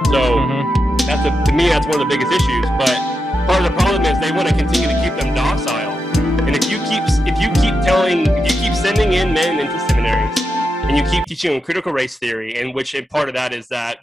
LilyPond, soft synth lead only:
\new Staff \with { instrumentName = "Soft synth lead" } { \time 4/4 \key g \lydian \tempo 4 = 64 b''4 g''8 a''8 b''8. g''8. a''8 | g''4 e''4 r4 g''4 | f''8. d''16 f''8. g''16 a''2 | }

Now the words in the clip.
So mm-hmm. that's a, to me, that's one of the biggest issues. But part of the problem is they want to continue to keep them docile. And if you keep, if you keep telling, if you keep sending in men into seminaries, and you keep teaching them critical race theory, and which part of that is that